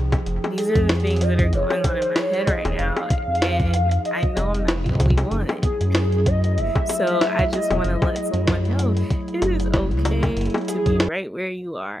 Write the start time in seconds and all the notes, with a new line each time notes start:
Already playing: C2 F3 D#4 G#4 G5
0.12 kick, closed hi-hat, high bongo
0.26 F1, closed hi-hat
0.44 closed hi-hat, high bongo
0.58 G#4, closed hi-hat
0.76 F2, kick, closed hi-hat
0.89 snare, closed hi-hat
0.95 closed hi-hat
1.00 closed hi-hat
1.07 closed hi-hat
1.10 closed hi-hat
1.16 closed hi-hat
1.21 D#5, closed hi-hat
1.39 kick, closed hi-hat
1.53 F1 C#5, closed hi-hat
1.70 closed hi-hat, high bongo
1.84 C5, kick, closed hi-hat, high bongo
2.02 closed hi-hat
2.16 C#5, snare, closed hi-hat
2.34 closed hi-hat
2.47 D#5, kick, closed hi-hat, high bongo
2.65 D#1, closed hi-hat, high bongo
2.79 F1 F5, closed hi-hat
2.97 closed hi-hat, high bongo
3.10 kick, closed hi-hat
3.28 F2
3.35 closed hi-hat
3.42 snare, closed hi-hat
3.60 kick, closed hi-hat
3.74 closed hi-hat
3.91 closed hi-hat
4.05 D#5, closed hi-hat
4.23 kick, closed hi-hat
4.37 F1, closed hi-hat, high bongo
4.55 closed hi-hat
4.68 snare, closed hi-hat
4.86 C2, kick, closed hi-hat
4.89 kick
4.95 kick
5.00 kick, closed hi-hat, high bongo
5.06 kick
5.10 kick
5.18 closed hi-hat, high bongo
5.32 F#1 F#3, closed hi-hat
5.43 E4
5.49 closed hi-hat, high bongo
5.53 A3
5.63 G#4, kick, closed hi-hat
5.81 F#2, closed hi-hat
5.95 snare, closed hi-hat
6.12 closed hi-hat
6.26 D#5, kick, closed hi-hat
6.44 closed hi-hat
6.58 F#1 E5, closed hi-hat
6.76 kick, closed hi-hat, high bongo
6.89 closed hi-hat, high bongo
7.07 closed hi-hat
7.21 snare, closed hi-hat
7.39 kick, closed hi-hat
7.53 D#5, closed hi-hat, high bongo
7.70 E1, closed hi-hat, high bongo
7.84 F#1, closed hi-hat
8.02 kick, closed hi-hat, high bongo
8.16 closed hi-hat
8.33 F#2, closed hi-hat
8.47 kick, snare, closed hi-hat
8.65 closed hi-hat
8.79 closed hi-hat
8.97 closed hi-hat
9.11 kick, closed hi-hat
9.28 closed hi-hat
9.42 F#1, closed hi-hat, high bongo
9.60 closed hi-hat
9.74 kick, snare, closed hi-hat
9.91 C#2, closed hi-hat
10.05 closed hi-hat, high bongo
10.23 kick, closed hi-hat, high bongo
10.37 F#1, closed hi-hat
10.41 closed hi-hat
10.46 closed hi-hat
10.50 closed hi-hat
10.54 closed hi-hat, high bongo
10.58 closed hi-hat
10.61 closed hi-hat
10.65 closed hi-hat
10.68 G#4, closed hi-hat
10.86 F#2, kick, closed hi-hat
11.00 snare, closed hi-hat